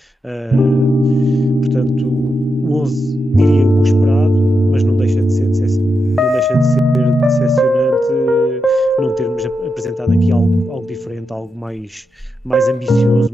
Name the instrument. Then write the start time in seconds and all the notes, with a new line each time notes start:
tine electric piano
0.51 C3 A#3 D4
0.57 D#4 G4
3.34 G2 A#3
3.38 D4 F4 A4
6.18 D#5
6.54 C3 D#3 A#3
7.23 D5
7.58 C5
7.93 A#4
8.28 A#4
8.64 C5
8.98 A4
10.07 G2 F3 A#3
12.53 C5
12.88 A#2 G#3 C#4 A#4